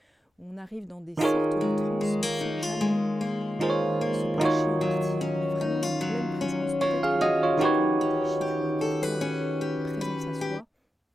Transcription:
1.17 tine electric piano D#3 D#4 F4, steel-string acoustic guitar D#3
1.22 tine electric piano G#4 A#4 C#5
1.61 steel-string acoustic guitar G#3
2.01 steel-string acoustic guitar G#3
2.23 steel-string acoustic guitar A#3
2.41 steel-string acoustic guitar D#4
2.63 steel-string acoustic guitar F4
2.81 steel-string acoustic guitar G#3
3.21 steel-string acoustic guitar A#3
3.60 tine electric piano D#3 D#4 F4 G#4 A#4 C5, steel-string acoustic guitar F4
3.70 tine electric piano C#5
4.01 steel-string acoustic guitar A#3
4.38 tine electric piano D#3 D#4 F4, steel-string acoustic guitar D#3
4.43 tine electric piano F#4 C#5
4.81 steel-string acoustic guitar F#3
5.21 steel-string acoustic guitar C#4
5.61 steel-string acoustic guitar D#4
5.83 steel-string acoustic guitar F4
6.01 steel-string acoustic guitar F#3
6.41 steel-string acoustic guitar C#4
6.81 steel-string acoustic guitar F4, tine electric piano F4 C#5
7.03 tine electric piano G#4 F5
7.21 steel-string acoustic guitar C#4, tine electric piano F#4 D#5
7.43 tine electric piano F4 C#5
7.58 tine electric piano D#3 D#4 F#4, steel-string acoustic guitar D#3
7.62 tine electric piano G4 B4 C#5
8.01 steel-string acoustic guitar C#4
8.41 steel-string acoustic guitar G4
8.81 steel-string acoustic guitar A4
9.03 steel-string acoustic guitar B4
9.21 steel-string acoustic guitar C#4
9.61 steel-string acoustic guitar G4
10.01 steel-string acoustic guitar B4
10.41 steel-string acoustic guitar G4

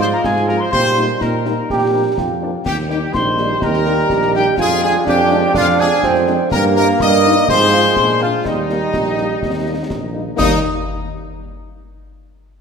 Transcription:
Already playing: tuba G#2, trombone section G#3 F4, euphonium F4
0.00 piccolo C6, snare
0.13 trumpet section A#4, piccolo A#5
0.23 tuba G#2, trumpet section G#4, piccolo G#5, concert bass drum, snare
0.36 snare
0.47 french horn section F3 C4 F4, trumpet section A#4, piccolo A#5, snare
0.59 trumpet section C5, piccolo C6
0.71 tuba A#2, trombone section G3 D#4, euphonium G4, trumpet section C5, piccolo C6, concert bass drum, snare, crash
0.97 french horn section G3 A#3 D#4, snare
1.20 tuba A#2, euphonium D#4, trumpet section A#4, piccolo A#5, concert bass drum, snare
1.45 french horn section G3 A#3 D#4, euphonium D#4, snare
1.70 tuba A#2, trombone section F3 D4, euphonium G4, concert bass drum, snare
1.93 french horn section F3 A#3 D4
2.17 tuba F2, euphonium F4, concert bass drum, snare
2.41 french horn section F3 A#3 D4
2.64 tuba D#2, trombone section G3 D#4, trumpet section G4, piccolo G5, concert bass drum, snare, crash
2.88 french horn section G3 A#3 D#4, trumpet section G4, piccolo G5, snare
3.14 tuba A#1, euphonium D#4, trumpet section C5, piccolo C6, concert bass drum, snare
3.38 french horn section G3 A#3 D#4, snare
3.62 tuba D#2, euphonium G4, trumpet section A#4, piccolo A#5, concert bass drum, snare
3.74 snare
3.85 french horn section G3 A#3 D#4, snare
4.10 tuba A#1, concert bass drum, snare
4.22 snare
4.34 french horn section G3 A#3 D#4, trumpet section G4, piccolo G5, snare
4.58 tuba F2, trombone section F3 D4, euphonium F4, trumpet section G#4, piccolo G#5, concert bass drum, snare, crash
4.82 french horn section G#3 D4, trumpet section G#4, piccolo G#5, snare
5.06 tuba F2, euphonium D4, trumpet section G4, piccolo G5, concert bass drum, snare
5.31 french horn section G#3 D4, snare
5.54 tuba F2, euphonium D4, trumpet section F4, piccolo F5, concert bass drum, snare
5.67 snare
5.79 french horn section G#3 D4, trumpet section G#4, piccolo G#5, snare
6.03 tuba F2, euphonium C4, concert bass drum, snare
6.15 snare
6.27 french horn section G#3 D4, snare
6.51 tuba G2, trombone section G3 A#3, euphonium A#3, trumpet section A#4, piccolo A#5, concert bass drum, snare, crash
6.75 french horn section G3 A#3 D#4, trumpet section A#4, piccolo A#5, snare
7.00 tuba G2, trombone section G3 A#3, trumpet section D#5, piccolo D#6, concert bass drum, snare
7.24 french horn section G3 A#3 D#4, snare
7.48 tuba G#2, trombone section F3 C4, euphonium G#3, trumpet section C5, piccolo C6, concert bass drum, snare
7.60 snare
7.72 french horn section F3 C4 F4, snare
7.96 tuba A#2, trombone section F3 D4, concert bass drum, snare
8.09 snare
8.21 french horn section F3 A#3 D4, trumpet section F4, piccolo F5, snare
8.45 tuba D#2, trombone section G3 D#4, euphonium G3, trumpet section D#4, piccolo D#5, concert bass drum, snare, crash
8.69 french horn section G3 A#3 D#4, snare
8.94 tuba A#1, concert bass drum, snare
9.17 french horn section G3 A#3 D#4, snare
9.42 tuba D#2, concert bass drum, snare
9.66 french horn section G3 A#3 D#4
9.90 tuba A#1, concert bass drum, snare
10.13 french horn section G3 A#3 D#4
10.36 tuba D#2, french horn section G3 A#3 D#4, trombone section G3 D#4, trumpet section D#4, piccolo D#6, concert bass drum, snare, crash

